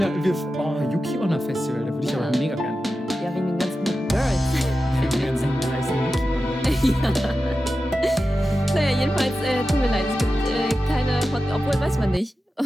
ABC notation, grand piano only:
X:1
M:4/4
L:1/16
Q:1/4=59
K:C
V:1 name="Grand piano"
z8 z2 a2 f2 d2 | z16 | z16 |]
V:2 name="Grand piano"
D, A, D, A, D, A, D, A, D, A, D, A, D, A, D, A, | C,4 [B,CE]4 [B,CE]4 [B,CE]4 | G,4 [DGA]4 [DGA]4 [DGA]4 |]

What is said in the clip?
Ja, wir, oh, Yuki Onna Festival, da würde ich aber mega gern hingehen. Ja, wegen den ganzen hotten Girls. Ja, wegen den ganzen heißen Yuki Onna. ja. Naja, jedenfalls, äh, tut mir leid, es gibt äh, keine hotten, obwohl weiß man nicht.